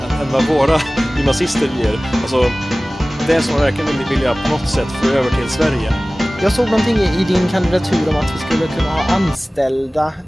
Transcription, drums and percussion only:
0.00 ride
0.10 kick, snare, ride
0.29 ride
0.39 snare, ride
0.58 ride
0.68 kick, ride
0.87 ride
0.97 snare, ride
1.16 kick, snare, ride
1.26 kick, snare, ride
1.45 snare, ride
1.55 snare, ride
1.74 ride
1.84 kick, ride
2.03 ride
2.13 snare, ride
2.32 ride
2.42 kick, snare, ride
2.61 snare, ride
2.71 snare, ride
2.90 ride
3.00 kick, snare
3.10 snare
3.19 snare
3.29 snare
3.39 snare
3.48 snare
3.58 kick, crash
3.77 ride
3.87 snare, ride
4.05 ride
4.16 kick, ride
4.35 ride
4.45 snare, ride
4.64 kick, ride
4.74 kick, ride
4.92 ride
5.03 snare, ride
5.22 snare, ride
5.32 kick, ride
5.51 ride
5.61 snare, ride
5.80 kick, ride
5.90 kick, ride
6.09 ride
6.19 snare, ride
6.38 snare, ride
6.49 kick, ride
6.67 ride
6.78 snare, ride
6.96 kick, ride
7.06 kick, ride
7.24 ride
7.35 snare, ride
7.53 ride
7.64 kick, ride
7.82 ride
7.93 snare, ride
8.11 kick, ride
8.22 kick, ride
8.40 ride
8.51 snare, ride
8.69 snare, ride
8.79 kick, ride
8.98 ride
9.09 snare, ride
9.27 kick, ride

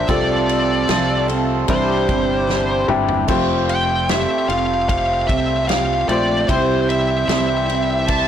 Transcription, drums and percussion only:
0.09 kick, ride
0.49 ride
0.89 snare, ride
1.29 ride
1.68 kick, ride
2.09 kick, ride
2.50 snare
2.88 mid tom
3.09 floor tom
3.28 kick, crash
3.69 ride
4.09 snare, ride
4.50 ride
4.89 kick, ride
5.29 kick, ride
5.69 snare, ride
6.09 ride
6.49 kick, ride
6.90 ride
7.29 snare, ride
7.69 ride
8.08 kick, ride

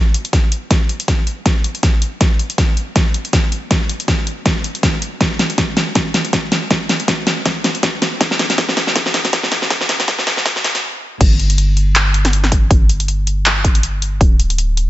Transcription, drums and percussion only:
0.14 closed hi-hat
0.25 closed hi-hat
0.33 kick, snare, closed hi-hat
0.52 closed hi-hat
0.71 kick, snare, closed hi-hat
0.89 closed hi-hat
1.00 closed hi-hat
1.08 kick, snare, closed hi-hat
1.27 closed hi-hat
1.46 kick, snare, closed hi-hat
1.64 closed hi-hat
1.75 closed hi-hat
1.83 kick, snare, closed hi-hat
2.02 closed hi-hat
2.21 kick, snare, closed hi-hat
2.39 closed hi-hat
2.50 closed hi-hat
2.58 kick, snare, closed hi-hat
2.77 closed hi-hat
2.96 kick, snare, closed hi-hat
3.14 closed hi-hat
3.25 closed hi-hat
3.33 kick, snare, closed hi-hat
3.52 closed hi-hat
3.71 kick, snare, closed hi-hat
3.89 closed hi-hat
4.00 closed hi-hat
4.08 kick, snare, closed hi-hat
4.27 closed hi-hat
4.46 kick, snare, closed hi-hat
4.64 closed hi-hat
4.75 closed hi-hat
4.83 kick, snare, closed hi-hat
5.02 closed hi-hat
5.21 kick, snare, closed hi-hat
5.39 snare, closed hi-hat
5.50 closed hi-hat
5.58 kick, snare, closed hi-hat
5.77 snare, closed hi-hat
5.95 kick, snare, closed hi-hat
6.14 snare, closed hi-hat
6.25 closed hi-hat
6.33 kick, snare, closed hi-hat
6.52 snare, closed hi-hat
6.71 kick, snare, closed hi-hat
6.89 snare, closed hi-hat
7.00 closed hi-hat
7.08 kick, snare, closed hi-hat
7.27 snare, closed hi-hat
7.46 kick, snare, closed hi-hat
7.64 snare, closed hi-hat
7.75 closed hi-hat
7.83 kick, snare, closed hi-hat
8.02 snare, closed hi-hat
8.21 kick, snare, closed hi-hat
8.31 snare
8.39 snare, closed hi-hat
8.50 snare, closed hi-hat
8.58 kick, snare, closed hi-hat
8.69 snare
8.77 snare, closed hi-hat
8.87 snare
8.96 kick, snare, closed hi-hat
9.06 snare
9.14 snare, closed hi-hat
9.25 snare, closed hi-hat
9.33 kick, snare, closed hi-hat
9.43 snare
9.52 snare, closed hi-hat
9.62 snare
9.70 kick, snare, closed hi-hat
9.81 snare
9.89 snare, closed hi-hat
10.00 snare, closed hi-hat
10.08 kick, snare, closed hi-hat
10.19 snare
10.27 snare, closed hi-hat
10.37 snare
10.46 kick, snare, closed hi-hat
10.56 snare
10.64 snare, closed hi-hat
10.75 snare, closed hi-hat
11.21 kick, closed hi-hat, crash
11.39 closed hi-hat
11.50 closed hi-hat
11.58 closed hi-hat
11.77 closed hi-hat
11.96 clap, closed hi-hat
12.14 closed hi-hat
12.25 snare, closed hi-hat
12.33 closed hi-hat
12.44 snare
12.52 kick, closed hi-hat
12.71 kick, closed hi-hat
12.89 closed hi-hat
13.00 closed hi-hat
13.08 closed hi-hat
13.27 closed hi-hat
13.46 clap, closed hi-hat
13.64 kick, closed hi-hat
13.75 closed hi-hat
13.83 closed hi-hat
14.02 closed hi-hat
14.21 kick, closed hi-hat
14.40 closed hi-hat
14.50 closed hi-hat
14.58 closed hi-hat
14.77 closed hi-hat

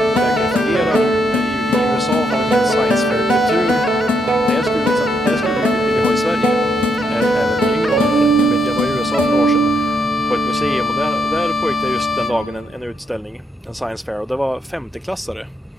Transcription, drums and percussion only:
0.16 riq
0.56 riq
0.95 riq
1.34 riq
1.73 riq
2.12 riq
2.52 riq
2.90 riq
3.30 riq
3.50 riq
3.69 riq
4.09 riq
4.28 riq
4.48 riq
4.87 riq
5.27 riq
5.65 riq
6.04 riq
6.44 riq
6.83 riq
7.22 riq
7.62 riq
8.00 riq
8.39 riq
8.59 riq
8.79 riq
9.19 riq

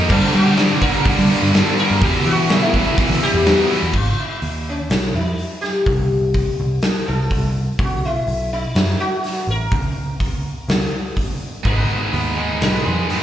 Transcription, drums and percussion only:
0.10 kick, crash
0.34 open hi-hat
0.57 snare, open hi-hat
0.81 kick, open hi-hat
1.05 kick, open hi-hat
1.30 open hi-hat
1.54 snare, open hi-hat
1.78 open hi-hat
2.02 kick, open hi-hat
2.25 open hi-hat
2.49 snare, open hi-hat
2.74 kick, open hi-hat
2.98 kick, open hi-hat
3.22 open hi-hat
3.46 snare, open hi-hat
3.70 open hi-hat
3.93 kick, crash
4.42 open hi-hat
4.90 snare, open hi-hat
5.38 open hi-hat
5.64 snare
5.86 kick, open hi-hat
6.34 kick, open hi-hat
6.82 snare, open hi-hat
7.31 kick, open hi-hat
7.79 kick, open hi-hat
8.27 open hi-hat
8.75 snare, open hi-hat
9.24 snare, open hi-hat
9.72 kick, open hi-hat
10.20 kick, open hi-hat
10.69 snare, open hi-hat
11.17 kick, open hi-hat
11.65 kick, open hi-hat
12.13 open hi-hat
12.61 snare, open hi-hat
13.10 snare, open hi-hat

